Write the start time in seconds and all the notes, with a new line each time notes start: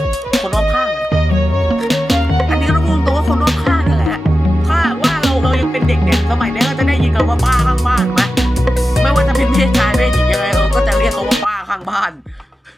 Already playing: C#5
0.04 G#1
0.13 closed hi-hat
0.24 B4
0.33 C#5, snare, closed hi-hat
0.53 G#1 D#5, closed hi-hat
1.12 D#2 D#3 C#4 F#4 A#4 D#5
1.31 F#3 C#5
1.51 F#2 C#5
1.61 D#2
1.71 A#3
1.81 A#4
1.90 D#3 C#5, snare
2.10 D#2 C#4 F5, snare
2.29 D#2 D#3 F#5
2.40 cross-stick
2.49 D#4 D#5
2.69 D#2 D#3
2.88 F#3
3.08 cross-stick
3.28 A#3
3.47 D#3, snare
3.66 D#2 C#4, cross-stick
3.86 D#2 D#3
4.06 D#4
4.25 D#2 D#3 G#4
4.45 F#3
4.84 A#3
5.04 D#3, snare
5.23 D#2 C#4, snare
5.43 D#2 D#3
5.54 cross-stick
5.63 D#4
5.82 D#2 D#3
6.02 F#3
6.12 snare
6.41 A#3
6.61 D#3, snare
6.80 D#2 C#4
7.00 D#2 D#3
7.20 D#2 D#4, cross-stick
7.39 B1 B2 B3 B4, closed hi-hat
7.46 closed hi-hat
7.52 closed hi-hat
7.59 D#3, closed hi-hat
7.78 D#2, closed hi-hat
7.89 B1
7.98 F#3, closed hi-hat
8.18 B2, snare, closed hi-hat
8.37 B1 B3, snare, closed hi-hat
8.56 B1 B2, closed hi-hat
8.67 cross-stick
8.76 B4, open hi-hat
8.96 B1 B2 D#5, closed hi-hat
9.16 D#3 C#5, closed hi-hat
9.35 C#5, cross-stick, closed hi-hat
9.54 F#3, closed hi-hat
9.65 B4
9.74 B2 C#5, snare, closed hi-hat
9.94 B1 B3 D#5, cross-stick, closed hi-hat
10.13 B1 B2, closed hi-hat
10.33 B4, closed hi-hat
10.53 G#1 D#3 G#4 A#4 D#5, closed hi-hat
10.73 C#5, closed hi-hat
10.92 C#5, closed hi-hat
11.11 closed hi-hat
11.22 B4
11.31 D#5, snare, closed hi-hat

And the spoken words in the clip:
คนรอบข้างอะอันนี้ก็ต้องพูดตรงว่าคนรอบข้างนั่นแหละถ้าว่าเราเรายังเป็นเด็กเนี่ย สมัยนี้ก็จะได้ยินคำว่าป้าข้างบ้านถูกไหมไม่ว่าจะเป็นเพศชายเพศหญิงยังไงเออก็จะเรียกเขาว่าป้าข้างบ้าน